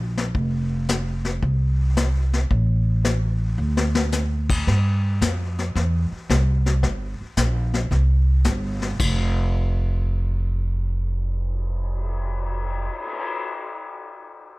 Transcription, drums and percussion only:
0.17 snare
0.35 brush sweep, kick
0.89 snare, hi-hat pedal
1.25 snare
1.43 brush sweep, kick
1.97 snare, hi-hat pedal
2.33 snare
2.51 brush sweep, kick
3.04 snare, hi-hat pedal
3.77 snare
3.95 snare
4.12 snare, hi-hat pedal
4.50 kick, crash
4.67 brush sweep, kick, snare
5.21 kick, snare, hi-hat pedal
5.58 snare
5.76 brush sweep, kick, snare
6.30 kick, snare, hi-hat pedal
6.66 snare
6.83 brush sweep, kick, snare
7.37 kick, snare, hi-hat pedal
7.74 snare
7.91 brush sweep, kick, snare
8.44 kick, snare, hi-hat pedal
8.82 snare
9.00 kick, crash
9.37 cymbal swell

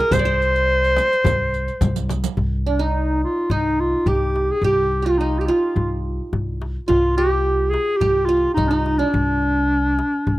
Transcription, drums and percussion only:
0.11 riq, frame drum, darbuka dum
0.41 riq, darbuka ka
0.55 riq, darbuka ka
0.69 darbuka ka
0.83 riq, darbuka ka
0.96 riq, darbuka tek, frame drum
1.13 riq
1.24 riq, darbuka dum, frame drum
1.54 riq, darbuka ka
1.67 riq, darbuka ka
1.81 riq, frame drum, darbuka dum
1.96 riq, darbuka ka
2.09 riq, darbuka tek, frame drum
2.24 riq
2.37 darbuka dum
2.66 darbuka ka
2.81 darbuka ka
3.09 darbuka ka
3.37 darbuka ka
3.50 darbuka dum
4.06 darbuka dum
4.36 darbuka tek
4.63 darbuka dum
4.92 darbuka ka
5.35 darbuka ka
5.50 darbuka tek
5.63 darbuka ka
5.76 darbuka dum
6.33 darbuka dum
6.62 darbuka tek
6.89 darbuka dum
7.32 darbuka ka
7.60 darbuka ka
7.74 darbuka tek
7.88 darbuka ka
8.01 darbuka dum
8.57 darbuka dum
8.86 darbuka tek
9.14 darbuka dum
9.42 darbuka ka
9.56 darbuka ka
9.71 darbuka ka
9.99 darbuka tek
10.13 darbuka ka
10.27 darbuka dum

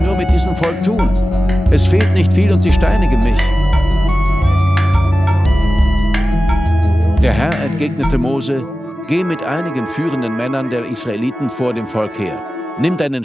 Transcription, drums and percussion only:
0.12 cabasa
0.29 kick
0.46 cabasa
0.63 finger snap, cabasa
0.80 cabasa
0.99 low woodblock
1.15 cabasa
1.33 cabasa
1.49 finger snap, cabasa
1.66 kick
1.84 cabasa
2.01 finger snap, cabasa
2.18 cabasa
2.53 cabasa
2.69 kick, cabasa
2.88 cabasa
3.22 cabasa
3.39 finger snap, cabasa
3.57 cabasa
3.73 kick, low woodblock
3.90 cabasa
4.08 cabasa
4.25 cabasa
4.42 kick
4.59 cabasa
4.77 finger snap, cabasa
4.94 kick, cabasa, low woodblock
5.27 cabasa, low woodblock
5.45 kick, cabasa
5.62 cabasa
5.78 kick
5.98 cabasa
6.14 finger snap, cabasa
6.31 cabasa
6.48 kick, low woodblock
6.65 cabasa
6.83 cabasa
7.01 cabasa
7.17 kick
7.34 cabasa
7.52 finger snap, cabasa
7.70 cabasa
8.03 cabasa, low woodblock

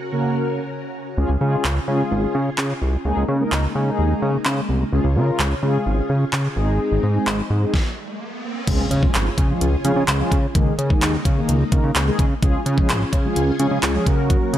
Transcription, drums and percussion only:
1.65 clap
2.58 clap
3.52 clap
4.45 clap
5.39 clap
6.33 clap
7.27 clap
7.74 kick, snare
8.67 kick, closed hi-hat, crash
8.91 closed hi-hat
9.03 kick
9.14 clap, closed hi-hat
9.38 kick, closed hi-hat
9.61 closed hi-hat
9.85 closed hi-hat
10.08 clap, closed hi-hat
10.32 kick, closed hi-hat
10.55 kick, closed hi-hat
10.79 closed hi-hat
10.90 kick
11.02 clap, closed hi-hat
11.25 kick, closed hi-hat
11.49 closed hi-hat
11.72 kick, closed hi-hat
11.95 clap, closed hi-hat
12.19 kick, closed hi-hat
12.43 kick, closed hi-hat
12.66 closed hi-hat
12.78 kick
12.89 clap, closed hi-hat
13.13 kick, closed hi-hat
13.36 closed hi-hat
13.60 closed hi-hat
13.83 clap, closed hi-hat
14.06 kick, closed hi-hat
14.30 kick, closed hi-hat
14.54 closed hi-hat

